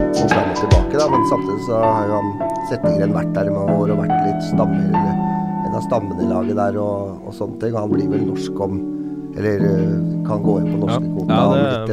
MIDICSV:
0, 0, Header, 1, 5, 480
1, 0, Start_track
1, 0, Key_signature, 2, "major"
1, 0, Tempo, 845070
1, 650, Time_signature, 4, 2, 24, 8
1, 6614, End_track
2, 0, Start_track
2, 0, Title_t, "Flute"
2, 0, Program_c, 0, 73
2, 0, Note_on_c, 0, 74, 93
2, 415, Note_off_c, 0, 74, 0
2, 6614, End_track
3, 0, Start_track
3, 0, Title_t, "Upright piano"
3, 0, Program_c, 1, 0
3, 0, Control_c, 1, 64, 127
3, 0, Note_on_c, 1, 54, 82
3, 0, Note_on_c, 1, 59, 70
3, 0, Note_on_c, 1, 62, 77
3, 0, Note_on_c, 1, 64, 75
3, 0, Note_on_c, 1, 69, 86
3, 0, Note_on_c, 1, 71, 65
3, 0, Note_on_c, 1, 76, 66
3, 0, Note_on_c, 1, 78, 78
3, 69, Note_off_c, 1, 76, 0
3, 93, Note_off_c, 1, 78, 0
3, 93, Note_on_c, 1, 78, 62
3, 168, Note_off_c, 1, 78, 0
3, 186, Note_on_c, 1, 81, 61
3, 317, Note_on_c, 1, 83, 64
3, 322, Note_off_c, 1, 81, 0
3, 614, Note_on_c, 1, 82, 75
3, 624, Note_off_c, 1, 54, 0
3, 624, Note_off_c, 1, 83, 0
3, 629, Note_off_c, 1, 59, 0
3, 634, Note_off_c, 1, 62, 0
3, 640, Note_off_c, 1, 64, 0
3, 642, Note_on_c, 1, 83, 102
3, 644, Note_on_c, 1, 50, 46
3, 646, Note_off_c, 1, 69, 0
3, 646, Note_off_c, 1, 82, 0
3, 648, Note_on_c, 1, 54, 49
3, 651, Note_on_c, 1, 61, 55
3, 658, Control_c, 1, 64, 0
3, 663, Note_off_c, 1, 71, 0
3, 763, Control_c, 1, 64, 127
3, 1040, Note_on_c, 1, 81, 86
3, 1053, Note_off_c, 1, 83, 0
3, 1344, Note_off_c, 1, 50, 0
3, 1345, Note_off_c, 1, 81, 0
3, 1346, Note_off_c, 1, 54, 0
3, 1348, Note_off_c, 1, 61, 0
3, 1366, Note_on_c, 1, 76, 72
3, 1609, Note_on_c, 1, 52, 49
3, 1611, Note_on_c, 1, 74, 74
3, 1613, Note_on_c, 1, 56, 44
3, 1615, Note_off_c, 1, 76, 0
3, 1616, Control_c, 1, 64, 0
3, 1616, Note_on_c, 1, 62, 53
3, 1702, Control_c, 1, 64, 127
3, 2067, Note_off_c, 1, 52, 0
3, 2069, Note_off_c, 1, 56, 0
3, 2070, Note_off_c, 1, 62, 0
3, 2087, Note_on_c, 1, 52, 43
3, 2090, Note_on_c, 1, 76, 68
3, 2091, Note_on_c, 1, 56, 45
3, 2095, Note_on_c, 1, 62, 49
3, 2097, Control_c, 1, 64, 0
3, 2105, Note_off_c, 1, 74, 0
3, 2182, Control_c, 1, 64, 127
3, 2327, Note_on_c, 1, 78, 81
3, 2337, Note_off_c, 1, 76, 0
3, 2434, Note_off_c, 1, 52, 0
3, 2436, Note_off_c, 1, 56, 0
3, 2438, Note_off_c, 1, 62, 0
3, 2568, Note_on_c, 1, 52, 56
3, 2571, Note_on_c, 1, 55, 50
3, 2575, Note_on_c, 1, 61, 55
3, 2578, Control_c, 1, 64, 0
3, 2671, Control_c, 1, 64, 127
3, 2786, Note_off_c, 1, 78, 0
3, 2805, Note_on_c, 1, 81, 84
3, 3265, Note_off_c, 1, 81, 0
3, 3506, Note_off_c, 1, 52, 0
3, 3508, Note_off_c, 1, 55, 0
3, 3510, Note_off_c, 1, 61, 0
3, 3524, Note_on_c, 1, 54, 46
3, 3530, Note_on_c, 1, 58, 45
3, 3532, Note_on_c, 1, 64, 55
3, 3538, Control_c, 1, 64, 0
3, 3630, Control_c, 1, 64, 127
3, 4464, Note_off_c, 1, 54, 0
3, 4467, Note_off_c, 1, 58, 0
3, 4468, Note_off_c, 1, 64, 0
3, 4488, Note_on_c, 1, 50, 56
3, 4494, Note_on_c, 1, 54, 48
3, 4497, Control_c, 1, 64, 0
3, 4497, Note_on_c, 1, 61, 58
3, 4600, Control_c, 1, 64, 127
3, 5426, Note_off_c, 1, 50, 0
3, 5429, Note_off_c, 1, 54, 0
3, 5431, Note_off_c, 1, 61, 0
3, 5449, Note_on_c, 1, 52, 48
3, 5452, Note_on_c, 1, 56, 45
3, 5456, Note_on_c, 1, 62, 50
3, 5458, Control_c, 1, 64, 0
3, 5540, Control_c, 1, 64, 127
3, 5795, Note_off_c, 1, 52, 0
3, 5797, Note_off_c, 1, 56, 0
3, 5799, Note_off_c, 1, 62, 0
3, 5925, Note_on_c, 1, 52, 46
3, 5930, Note_on_c, 1, 56, 46
3, 5932, Note_on_c, 1, 62, 53
3, 5938, Control_c, 1, 64, 0
3, 6038, Control_c, 1, 64, 127
3, 6273, Note_off_c, 1, 52, 0
3, 6276, Note_off_c, 1, 56, 0
3, 6277, Note_off_c, 1, 62, 0
3, 6407, Note_on_c, 1, 52, 51
3, 6410, Note_on_c, 1, 55, 46
3, 6414, Note_on_c, 1, 61, 55
3, 6417, Control_c, 1, 64, 0
3, 6521, Control_c, 1, 64, 127
3, 6614, Note_off_c, 1, 52, 0
3, 6614, Note_off_c, 1, 55, 0
3, 6614, Note_off_c, 1, 61, 0
3, 6614, End_track
4, 0, Start_track
4, 0, Title_t, "Tuba"
4, 0, Program_c, 2, 58
4, 88, Note_on_c, 2, 37, 82
4, 161, Note_off_c, 2, 37, 0
4, 6614, End_track
5, 0, Start_track
5, 0, Title_t, "Drums"
5, 78, Note_on_c, 9, 82, 51
5, 89, Note_off_c, 9, 82, 0
5, 89, Note_on_c, 9, 82, 52
5, 146, Note_off_c, 9, 82, 0
5, 160, Note_on_c, 9, 82, 64
5, 169, Note_off_c, 9, 82, 0
5, 169, Note_on_c, 9, 82, 68
5, 178, Note_on_c, 9, 37, 99
5, 226, Note_off_c, 9, 82, 0
5, 235, Note_off_c, 9, 37, 0
5, 314, Note_on_c, 9, 82, 45
5, 370, Note_off_c, 9, 82, 0
5, 404, Note_on_c, 9, 42, 69
5, 404, Note_on_c, 9, 82, 54
5, 405, Note_off_c, 9, 82, 0
5, 405, Note_on_c, 9, 82, 51
5, 407, Note_on_c, 9, 36, 90
5, 461, Note_off_c, 9, 42, 0
5, 462, Note_off_c, 9, 82, 0
5, 464, Note_off_c, 9, 36, 0
5, 561, Note_on_c, 9, 82, 43
5, 563, Note_off_c, 9, 82, 0
5, 563, Note_on_c, 9, 82, 49
5, 620, Note_off_c, 9, 82, 0
5, 6614, End_track
0, 0, End_of_file